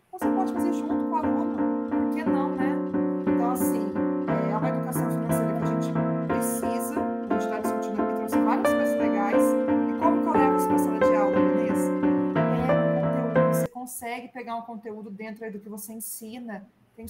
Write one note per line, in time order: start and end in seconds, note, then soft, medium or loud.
0.22 0.48 A#3 medium
0.22 0.48 C4 soft
0.22 0.48 D4 medium
0.56 0.82 A#3 soft
0.56 0.82 C4 soft
0.56 0.82 D4 soft
0.90 1.16 A#3 soft
0.90 1.16 C4 soft
0.90 1.16 D4 soft
1.23 1.50 A#3 soft
1.23 1.50 C4 soft
1.23 1.50 D4 medium
1.58 1.84 A#3 soft
1.58 1.84 C4 soft
1.58 1.84 D4 soft
1.91 2.18 A#3 medium
1.91 2.18 C4 soft
1.91 2.18 D4 medium
2.26 2.52 F#3 medium
2.26 2.52 C4 soft
2.26 2.52 D4 medium
2.60 2.86 F#3 soft
2.60 2.86 C4 soft
2.60 2.86 D4 soft
2.94 3.19 F#3 soft
2.94 3.19 C4 soft
2.94 3.20 D4 soft
3.27 3.53 F#3 medium
3.27 3.53 C4 soft
3.27 3.53 D4 medium
3.60 3.86 F#3 soft
3.60 3.87 C4 soft
3.60 3.87 D4 medium
3.95 4.21 F#3 medium
3.95 4.21 C4 medium
3.95 4.21 D4 medium
4.28 4.54 E3 medium
4.28 4.54 A#3 medium
4.28 4.54 C4 medium
4.28 4.54 E4 medium
4.62 4.88 E3 soft
4.62 4.88 A#3 soft
4.62 4.88 C4 soft
4.62 4.88 E4 medium
4.95 5.21 E3 soft
4.95 5.21 A#3 soft
4.95 5.21 C4 soft
4.95 5.22 E4 medium
5.29 5.55 E3 medium
5.29 5.55 A#3 medium
5.29 5.55 C4 medium
5.29 5.55 E4 medium
5.62 5.88 E3 medium
5.62 5.88 A#3 soft
5.62 5.88 C4 soft
5.62 5.88 E4 medium
5.95 6.21 E3 medium
5.95 6.21 A#3 soft
5.95 6.22 C4 medium
5.95 6.21 E4 medium
6.29 6.55 A#3 medium
6.29 6.55 C4 medium
6.29 6.55 F4 medium
6.62 6.89 A#3 soft
6.62 6.89 C4 soft
6.62 6.89 F4 medium
6.96 7.22 A#3 soft
6.96 7.22 C4 soft
6.96 7.23 F4 soft
7.30 7.56 A3 medium
7.30 7.57 C4 soft
7.30 7.57 F4 medium
7.64 7.90 A3 medium
7.64 7.91 C4 soft
7.64 7.91 F4 medium
7.98 8.24 A3 medium
7.98 8.24 C4 medium
7.98 8.25 F4 medium
8.32 8.59 A#3 medium
8.32 8.58 C4 medium
8.32 8.59 D4 medium
8.65 8.92 A#3 medium
8.65 8.92 C4 soft
8.65 8.92 D4 medium
8.65 9.35 D5 medium
9.00 9.26 A#3 medium
9.00 9.26 C4 soft
9.00 9.26 D4 medium
9.32 9.60 A#3 medium
9.32 9.60 C4 medium
9.32 9.60 D4 medium
9.32 9.97 C5 medium
9.68 9.94 A#3 medium
9.68 9.94 C4 medium
9.68 9.94 D4 medium
10.01 10.28 A#3 medium
10.01 10.28 C4 medium
10.01 10.28 D4 medium
10.34 10.61 F#3 medium
10.34 10.61 C4 medium
10.34 10.62 D4 medium
10.34 11.05 A4 medium
10.70 10.96 F#3 medium
10.70 10.96 C4 soft
10.70 10.96 D4 medium
11.01 11.29 F#3 soft
11.01 11.29 C4 soft
11.01 11.29 D4 medium
11.01 11.32 C5 medium
11.33 11.62 F#3 medium
11.33 11.62 C4 medium
11.33 11.62 D4 medium
11.33 12.06 C5 medium
11.69 11.95 F#3 medium
11.69 11.96 C4 medium
11.69 11.96 D4 medium
12.03 12.29 F#3 medium
12.03 12.29 C4 medium
12.03 12.29 D4 medium
12.35 12.62 E3 medium
12.35 12.62 A#3 medium
12.35 12.62 C4 medium
12.35 12.62 E4 medium
12.69 12.95 E3 medium
12.69 12.96 A#3 medium
12.69 12.96 C4 medium
12.69 12.96 E4 medium
12.69 13.39 D5 medium
13.03 13.29 E3 medium
13.03 13.29 A#3 soft
13.03 13.29 C4 soft
13.03 13.29 E4 medium
13.36 13.62 E3 medium
13.36 13.62 A#3 medium
13.36 13.62 C4 medium
13.36 13.63 E4 medium
13.36 13.66 C5 medium